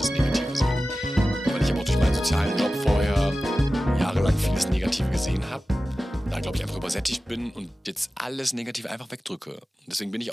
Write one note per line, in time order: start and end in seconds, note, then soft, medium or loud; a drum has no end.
0.03 0.21 C#3 medium
0.03 0.53 C#5 loud
0.03 muted clean electric guitar stroke medium
0.03 muted fingered electric bass stroke soft
0.03 closed hi-hat medium
0.03 muted conga medium
0.19 0.30 C#3 loud
0.19 0.34 F3 medium
0.19 0.34 A#3 medium
0.19 0.30 B3 medium
0.19 0.31 D#4 medium
0.19 muted clean electric guitar stroke medium
0.19 kick medium
0.19 closed hi-hat medium
0.32 0.49 B3 medium
0.32 0.49 D#4 medium
0.32 snare loud
0.32 high conga medium
0.46 0.62 C#3 medium
0.46 muted clean electric guitar stroke soft
0.46 closed hi-hat medium
0.54 0.61 C#5 medium
0.59 0.85 B2 medium
0.59 0.79 F3 medium
0.59 0.75 B3 medium
0.59 0.77 B3 medium
0.59 0.74 D#4 loud
0.59 0.77 D#4 medium
0.59 0.74 A#4 loud
0.59 1.48 B4 loud
0.59 kick loud
0.59 closed hi-hat medium
0.75 muted clean electric guitar stroke soft
0.75 closed hi-hat medium
0.88 0.95 B3 soft
0.88 0.95 D#4 medium
0.88 muted clean electric guitar stroke soft
0.88 closed hi-hat loud
1.03 1.19 C#3 medium
1.03 muted fingered electric bass stroke soft
1.03 muted clean electric guitar stroke soft
1.03 closed hi-hat medium
1.16 1.30 G#2 loud
1.16 1.32 F3 medium
1.16 1.34 F3 medium
1.16 1.34 A#3 medium
1.16 1.31 B3 medium
1.16 1.34 B3 medium
1.16 1.34 D#4 medium
1.16 1.31 D#4 medium
1.16 1.30 A#4 medium
1.16 kick medium
1.16 closed hi-hat medium
1.16 low conga loud
1.32 1.44 F3 soft
1.32 1.44 B3 medium
1.32 1.45 D#4 medium
1.32 1.45 A#4 medium
1.32 closed hi-hat medium
1.44 1.62 C#3 medium
1.44 1.66 F3 medium
1.44 1.66 B3 medium
1.44 1.66 D#4 medium
1.44 1.66 A#4 medium
1.44 1.90 C#5 medium
1.44 snare loud
1.44 high conga medium
1.60 1.72 C#3 medium
1.60 1.76 F3 medium
1.60 1.76 A#3 medium
1.60 1.73 B3 medium
1.60 1.73 D#4 medium
1.60 kick loud
1.60 closed hi-hat medium
1.73 1.80 B3 soft
1.73 1.80 D#4 soft
1.73 muted clean electric guitar stroke soft
1.73 open hi-hat medium
1.73 high conga medium
1.88 1.99 B1 medium
1.88 2.01 F3 medium
1.88 2.01 B3 medium
1.88 2.02 D#4 medium
1.88 3.68 G#4 medium
1.88 2.02 A#4 medium
1.88 closed hi-hat medium
2.02 2.15 C#2 loud
2.02 2.19 F3 medium
2.02 2.19 A#3 medium
2.02 2.19 B3 medium
2.02 2.19 D#4 loud
2.02 muted clean electric guitar stroke soft
2.02 kick loud
2.02 closed hi-hat medium
2.02 muted conga medium
2.16 2.29 F3 medium
2.16 2.30 B3 medium
2.16 2.30 D#4 medium
2.16 2.30 A#4 medium
2.16 closed hi-hat medium
2.30 2.43 D#2 medium
2.30 2.47 C#3 medium
2.30 closed hi-hat medium
2.30 muted conga medium
2.45 2.60 F3 medium
2.45 2.60 A#3 medium
2.45 2.57 B3 medium
2.45 2.57 D#4 medium
2.45 muted clean electric guitar stroke medium
2.45 closed hi-hat medium
2.58 2.75 B3 medium
2.58 2.75 D#4 medium
2.58 snare loud
2.58 high conga medium
2.73 2.89 C#3 medium
2.73 muted clean electric guitar stroke soft
2.73 closed hi-hat medium
2.86 3.11 C#2 medium
2.86 3.06 F3 medium
2.86 3.03 B3 medium
2.86 3.02 B3 medium
2.86 3.04 D#4 medium
2.86 3.02 D#4 loud
2.86 3.01 A#4 loud
2.86 kick loud
2.86 snare soft
2.86 closed hi-hat medium
2.86 muted conga soft
3.02 muted clean electric guitar stroke soft
3.02 closed hi-hat medium
3.02 low conga medium
3.15 3.28 C#3 loud
3.15 3.21 B3 soft
3.15 3.21 D#4 soft
3.15 muted clean electric guitar stroke soft
3.15 kick medium
3.15 closed hi-hat loud
3.30 3.45 C#3 medium
3.30 muted clean electric guitar stroke medium
3.30 closed hi-hat medium
3.43 3.60 F3 medium
3.43 3.59 F3 medium
3.43 3.60 A#3 medium
3.43 3.60 B3 medium
3.43 3.58 B3 medium
3.43 3.60 D#4 medium
3.43 3.58 D#4 medium
3.43 3.57 A#4 medium
3.43 muted fingered electric bass stroke soft
3.43 closed hi-hat medium
3.59 3.70 C#3 loud
3.59 3.71 F3 medium
3.59 3.71 B3 medium
3.59 3.72 D#4 medium
3.59 3.72 A#4 medium
3.59 kick medium
3.59 closed hi-hat medium
3.71 3.88 C#3 medium
3.71 3.92 F3 medium
3.71 3.93 B3 medium
3.71 3.93 D#4 medium
3.71 3.93 A#4 medium
3.71 muted fingered electric bass stroke soft
3.71 snare medium
3.71 high conga medium
3.86 3.98 C#2 medium
3.86 4.02 F3 medium
3.86 4.02 A#3 medium
3.86 3.99 B3 medium
3.86 3.99 D#4 medium
3.99 4.06 B3 soft
3.99 4.06 D#4 soft
3.99 muted clean electric guitar stroke soft
3.99 mid tom medium
3.99 high conga medium
4.15 4.26 F#1 medium
4.15 4.29 F3 medium
4.15 4.29 B3 medium
4.15 4.28 D#4 medium
4.15 4.29 A#4 medium
4.15 floor tom loud
4.27 4.52 G#1 loud
4.27 4.45 G#2 medium
4.27 4.45 D#3 medium
4.27 muted clean electric guitar stroke soft
4.27 kick loud
4.27 closed hi-hat medium
4.27 muted conga medium
4.43 4.56 F#3 medium
4.43 4.56 C4 medium
4.43 4.56 D#4 medium
4.43 4.57 A#4 medium
4.43 closed hi-hat medium
4.56 4.73 F#3 medium
4.56 4.70 A#3 medium
4.56 4.70 C4 loud
4.56 closed hi-hat medium
4.56 muted conga medium
4.71 4.77 A#3 soft
4.71 4.77 C4 soft
4.71 muted fingered electric bass stroke soft
4.71 muted clean electric guitar stroke medium
4.71 kick medium
4.71 closed hi-hat soft
4.84 muted clean electric guitar stroke soft
4.84 muted fingered electric bass stroke medium
4.84 snare loud
4.84 high conga medium
5.00 5.11 C2 medium
5.00 5.15 F#3 medium
5.00 5.15 A#3 medium
5.00 5.15 C4 medium
5.00 muted clean electric guitar stroke soft
5.00 closed hi-hat medium
5.13 5.32 F#3 medium
5.13 5.29 C4 medium
5.13 5.28 D#4 medium
5.13 5.28 A#4 medium
5.13 kick loud
5.13 snare soft
5.13 closed hi-hat medium
5.28 5.39 B1 medium
5.28 5.40 G#2 medium
5.28 5.40 D#3 medium
5.28 muted clean electric guitar stroke soft
5.28 closed hi-hat medium
5.41 5.58 G#2 medium
5.41 5.58 D#3 medium
5.41 muted clean electric guitar stroke soft
5.41 closed hi-hat loud
5.57 muted clean electric guitar stroke soft
5.57 closed hi-hat soft
5.70 5.94 C2 medium
5.70 5.86 F#3 medium
5.70 5.85 F#3 medium
5.70 5.84 A#3 medium
5.70 5.84 C4 medium
5.70 5.85 C4 medium
5.70 5.85 D#4 medium
5.70 5.85 A#4 medium
5.70 kick medium
5.70 closed hi-hat medium
5.70 low conga medium
5.85 5.97 F#3 medium
5.85 5.90 A#3 soft
5.85 5.90 C4 soft
5.85 5.98 C4 medium
5.85 5.98 D#4 medium
5.85 5.99 A#4 medium
5.85 closed hi-hat medium
5.98 6.17 F#3 medium
5.98 6.14 A#3 medium
5.98 6.15 C4 medium
5.98 6.17 C4 medium
5.98 6.18 D#4 medium
5.98 6.18 A#4 medium
5.98 snare loud
5.98 high conga medium
6.13 6.28 G#2 medium
6.13 6.28 D#3 medium
6.13 kick loud
6.13 closed hi-hat medium
6.26 6.41 G#1 loud
6.26 6.43 A#3 medium
6.26 6.43 C4 medium
6.26 muted clean electric guitar stroke soft
6.26 open hi-hat medium
6.26 high conga medium
6.41 6.53 F#1 medium
6.41 6.53 F#3 medium
6.41 6.54 C4 medium
6.41 6.54 D#4 medium
6.41 6.55 A#4 medium
6.41 closed hi-hat medium
6.54 6.78 G#1 loud
6.54 6.71 G#2 medium
6.54 6.71 D#3 medium
6.54 muted clean electric guitar stroke soft
6.54 kick loud
6.54 closed hi-hat medium
6.54 muted conga medium
6.70 6.82 F#3 medium
6.70 6.83 C4 medium
6.70 6.83 D#4 medium
6.70 6.83 A#4 medium
6.70 closed hi-hat medium
6.83 6.99 F#3 medium
6.83 6.97 A#3 medium
6.83 6.97 C4 loud
6.83 closed hi-hat medium
6.83 muted conga medium
6.98 7.03 A#3 soft
6.98 7.03 C4 soft
6.98 muted fingered electric bass stroke soft
6.98 muted clean electric guitar stroke soft
6.98 kick medium
6.98 closed hi-hat soft
7.11 muted fingered electric bass stroke soft
7.11 muted clean electric guitar stroke soft
7.11 snare loud
7.11 high conga medium
7.26 7.38 F#1 medium
7.26 7.41 F#3 medium
7.26 7.41 A#3 medium
7.26 7.42 C4 medium
7.26 muted clean electric guitar stroke soft
7.26 closed hi-hat medium
7.39 7.58 F#3 medium
7.39 7.55 C4 medium
7.39 7.55 D#4 medium
7.39 7.54 A#4 medium
7.39 kick medium
7.39 closed hi-hat medium
7.55 7.66 G#1 medium
7.55 7.66 G#2 medium
7.55 7.67 D#3 medium
7.55 muted clean electric guitar stroke soft
7.55 closed hi-hat medium
7.68 7.84 G#2 medium
7.68 7.84 D#3 medium
7.68 muted clean electric guitar stroke soft
7.68 kick medium
7.68 closed hi-hat loud
7.83 muted clean electric guitar stroke soft
7.83 closed hi-hat medium
7.96 8.20 B1 medium
7.96 8.13 F#3 medium
7.96 8.11 F#3 medium
7.96 8.10 A#3 medium
7.96 8.10 C4 medium
7.96 8.11 C4 medium
7.96 8.10 D#4 medium
7.96 8.10 A#4 medium
7.96 closed hi-hat medium
8.10 8.25 F#3 medium
8.10 8.16 A#3 soft
8.10 8.16 C4 soft
8.10 8.25 C4 medium
8.10 8.25 D#4 medium
8.10 8.24 A#4 medium
8.10 kick medium
8.10 closed hi-hat medium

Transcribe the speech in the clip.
das Negative sehen, weil ich aber auch durch meinen sozialen Job vorher jahrelang vieles Negative gesehen habe. Da, glaube ich, einfach übersättigt bin und jetzt alles Negative einfach wegdrücke. Deswegen bin ich